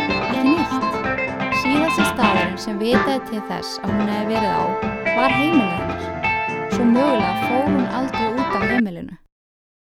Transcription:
Already playing: C4 A4
0.08 C2 G3 C4 E4 A4 C5, kick, muted conga
0.21 A4, cross-stick, low agogo
0.32 C4 E4 A4, closed hi-hat
0.46 A1 C5
0.57 A4, kick, cross-stick, low agogo
0.71 C4
0.81 C4 E4 A4 C5, closed hi-hat, muted conga, high conga
0.92 C2 A4
1.04 C4, kick, cross-stick, muted conga, low agogo
1.18 C5
1.27 C2 C4 E4 A4, closed hi-hat, muted conga
1.40 C4, cross-stick, low agogo
1.52 C5, kick, high conga
1.64 C2 A4
1.73 E2 C4 A4, cross-stick, closed hi-hat, high conga, low agogo
1.88 C5
1.97 F2 C4 E4 F4 A4 C5, kick, snare, high conga, low agogo
2.20 F2 C4 E4 F4 A4 C5, kick, snare, high conga, low agogo
2.24 F4
2.33 F2 C4 E4 F4 A4 C5, kick, snare, high conga, low agogo
2.91 A1 C4 E4 G4 A4, kick, snare, high conga, low agogo
2.95 C5
3.87 C2 C4 E4 A4 C5 E5, muted nylon-string guitar stroke, kick, muted conga
4.00 cross-stick, low agogo
4.11 C4 E4 A4, closed hi-hat, muted conga
4.23 A1
4.35 A4, kick, cross-stick, low agogo
4.57 C2 C4 E4 A4, closed hi-hat, muted conga
4.82 C2, kick, cross-stick, muted conga, high conga, low agogo
5.05 C4 E4 A4, closed hi-hat
5.17 cross-stick, low agogo
5.29 C3 G4, kick, high conga
5.52 C2 C4 E4 A4, cross-stick, closed hi-hat, high conga, low agogo
5.77 F2 C4 E4 A4 F5, kick, muted conga
5.89 cross-stick, low agogo
6.00 E4 A4, closed hi-hat, muted conga
6.13 E2
6.24 A4, kick, cross-stick, low agogo
6.47 A#1 A4, muted nylon-string guitar stroke, closed hi-hat, muted conga, low conga
6.71 A1 G3 C4 E4 A4 C5 G5 A5, kick, cross-stick, muted conga, low agogo
6.95 C4 E4 A4, closed hi-hat, low conga
7.08 cross-stick, low agogo
7.19 A2 G4, kick, high conga
7.41 G2 C4 E4 A4, cross-stick, closed hi-hat, low agogo
7.66 C2 G3 C4 E4 A4 C5 E5, kick
7.79 cross-stick, low agogo
7.90 C4 E4, closed hi-hat, muted conga
8.02 A1
8.14 A4, kick, cross-stick, low agogo
8.27 muted clean electric guitar stroke
8.37 C2 C4 E4 A4, closed hi-hat, muted conga
8.50 G4
8.61 C2 A4, kick, cross-stick, muted conga, high conga, low agogo
8.70 G4

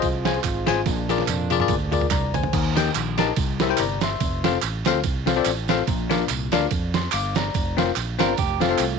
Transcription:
Already playing: F3 G#3 C4 F4
0.02 C2, kick, ride, tambourine
0.25 F4 G#4 C5 G#5, snare, ride, tambourine
0.43 G#1, kick, clap, ride, tambourine
0.67 G#1 F4 G#4 C5 G#5, snare, ride, tambourine
0.86 A#1 A#2 F3 A#3 D4, kick, snare, ride, tambourine
1.09 F4 G#4 A#4 D5, snare, ride, tambourine
1.18 snare
1.27 F2, clap, high tom, ride, tambourine
1.50 F4 G#4 A#4 D5, high tom, ride, tambourine
1.60 F4 G#4 A#4 D5, mid tom
1.68 D2, kick, mid tom, ride, tambourine
1.92 F4 G#4 A#4 D5, mid tom, ride, tambourine
2.01 mid tom
2.10 C2 D5 A#5, kick, clap, mid tom, ride, tambourine
2.34 D2 C5 G#5, floor tom, ride, tambourine
2.43 floor tom
2.53 D#2 D#3, kick, crash, ride, tambourine
2.76 D#4 G4 A#4 D#5 G5, snare, ride, tambourine
2.95 A#1, clap, ride, tambourine
3.18 D#4 G4 A#4 D#5 A5, snare, ride, tambourine
3.36 C2 C3, kick, ride, tambourine
3.59 E4 G4 A#4 C5 E5, snare, ride, tambourine
3.69 E4 G4 A#4 C5 G5
3.77 G1 D5 A#5, clap, ride, tambourine
4.01 E5 C6, snare, ride, tambourine
4.20 F1, kick, ride, tambourine
4.44 C4 F4 A4 C5 F5, snare, ride, tambourine
4.62 A1, clap, ride, tambourine
4.85 D2 C4 F4 A4 C5 F5, snare, ride, tambourine
5.04 C2, kick, ride, tambourine
5.26 C4 F4 A4 C5 F5, snare, ride, tambourine
5.36 C4 F4 A4 C5 D5
5.45 A1, clap, ride, tambourine
5.68 C4 F4 A4 C5 F5, snare, ride, tambourine
5.87 A#1 A#2, kick, ride, tambourine
6.10 D4 F4 A#4 D5 F5, snare, ride, tambourine
6.29 C2, clap, ride, tambourine
6.52 D2 D4 F4 A#4 D5 F5, snare, ride, tambourine
6.71 F2, kick, ride, tambourine
6.94 C6, snare, ride, tambourine
7.12 G1 F5 D6, clap, ride, tambourine
7.35 D5 A#5, snare, ride, tambourine
7.54 F1, kick, ride, tambourine
7.77 C4 F4 A#4 C5 F5, snare, ride, tambourine
7.96 A#1, clap, ride, tambourine
8.19 G1 C4 D4 F4 A#4 C5 F5, snare, ride, tambourine
8.37 F1 G4, kick, ride, tambourine
8.60 A3 C4 F4 A4 C5 F5, snare, ride, tambourine
8.69 C4 F4 A4 C5 F5
8.78 C2, clap, ride, tambourine

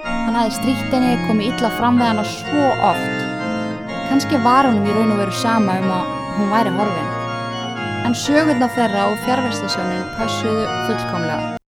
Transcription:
0.05 A#1 A#2 C#4 A#4 F5
0.29 C4
0.53 G#1 G#2 C#4 C#5
0.78 D#4
1.01 F1 F2 G#5
1.49 F#1 F#2 F#5
1.74 G#1 G#2
1.97 A1 A2 F4 C5 F5
2.45 A#1 A#2 F#4 A#4
2.69 F4
2.92 C2 C3 D#4 A4
3.40 A1 A2 C5
3.88 A#1 A#2 C#4 A#4 F5
4.13 G#1 G#2
4.36 F#1 F#2
4.61 G#1 G#2
4.85 A#1 A#2 A#3 C#5 D#5
5.34 C4 C5
5.57 C2 C3 C#4
5.82 C#2 C#3 D#4 A#4 C#5
6.30 F4
6.55 C2 C3 F#4
6.79 A#1 A#2 G#4 C#5 F5
7.03 D#5
7.27 F5
7.52 F#5
7.76 G#1 G#2 F4 G#4 F5
8.24 B1 B2 D4 A#4
8.73 A#1 A#2 A#3 F5
9.22 G#1 G#2 B3
9.46 D4
9.70 F#1 F#2 D#4 C5
10.19 G#1 G#2 F4 C#5
10.43 D#5
10.66 A#1 A#2 F#4 F#5
10.90 G#5
11.14 D#4 F#5
11.39 F5

